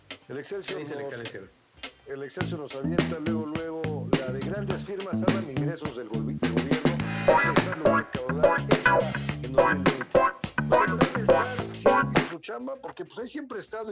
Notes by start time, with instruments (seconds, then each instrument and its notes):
0.11 closed hi-hat
0.68 closed hi-hat
1.25 closed hi-hat
1.83 closed hi-hat
2.41 fingered electric bass A1, kick, closed hi-hat
2.70 closed hi-hat
2.84 fingered electric bass E2
2.98 fingered electric bass E2, snare, closed hi-hat
3.26 fingered electric bass A2, kick, closed hi-hat
3.55 kick, closed hi-hat
3.84 fingered electric bass A1, kick, closed hi-hat
4.13 snare, closed hi-hat
4.28 fingered electric bass C2
4.41 fingered electric bass C2, closed hi-hat
4.56 fingered electric bass C#2
4.70 fingered electric bass D2, kick, closed hi-hat
5.00 closed hi-hat
5.13 fingered electric bass A2
5.27 fingered electric bass A2, snare, closed hi-hat
5.57 fingered electric bass D3, kick, closed hi-hat
5.85 kick, closed hi-hat
6.14 fingered electric bass D2, closed hi-hat
6.42 fingered electric bass E2, snare
6.57 snare
6.71 snare
6.85 fingered electric bass D2, snare
6.99 fingered electric bass A1, kick, crash
7.28 clean electric guitar G3 C#4 E4 B4, closed hi-hat
7.44 fingered electric bass C#2
7.57 fingered electric bass A1, muted clean electric guitar stroke, snare, clap, closed hi-hat
7.72 muted clean electric guitar stroke
7.85 fingered electric bass A2, clean electric guitar G3 C#4 E4 C#5, kick, closed hi-hat
8.15 kick, closed hi-hat
8.29 fingered electric bass E2, muted clean electric guitar stroke
8.43 clean electric guitar G3 C#4 E4 B4, closed hi-hat
8.57 fingered electric bass C#2, muted clean electric guitar stroke, closed hi-hat
8.72 muted clean electric guitar stroke, snare, clap, closed hi-hat
8.86 fingered electric bass C2, clean electric guitar G3 C#4 E4 B4
9.00 fingered electric bass C2, muted clean electric guitar stroke, open hi-hat
9.15 fingered electric bass C#2, muted clean electric guitar stroke
9.29 fingered electric bass D2, kick, closed hi-hat
9.44 closed hi-hat
9.58 clean electric guitar F#3 C4 E4 B4, closed hi-hat
9.72 fingered electric bass F#2
9.86 muted clean electric guitar stroke, snare, clap, closed hi-hat
10.01 muted clean electric guitar stroke
10.15 clean electric guitar F#3 C4 E4 C5, kick, closed hi-hat
10.29 muted clean electric guitar stroke
10.44 kick, closed hi-hat
10.58 fingered electric bass D2, muted clean electric guitar stroke
10.72 clean electric guitar F#3 C4 E4 C5, closed hi-hat
10.86 fingered electric bass E2, muted clean electric guitar stroke, closed hi-hat
11.02 snare, clap, closed hi-hat
11.15 fingered electric bass C2, muted clean electric guitar stroke
11.29 fingered electric bass G1, clean electric guitar F#3 C4 E4 B4, kick, open hi-hat
11.43 fingered electric bass G#1, muted clean electric guitar stroke
11.59 fingered electric bass A1, kick, closed hi-hat
11.74 closed hi-hat
11.86 clean electric guitar A3 C#4 G4 B4, closed hi-hat
12.02 fingered electric bass C#2
12.15 muted clean electric guitar stroke, snare, clap, closed hi-hat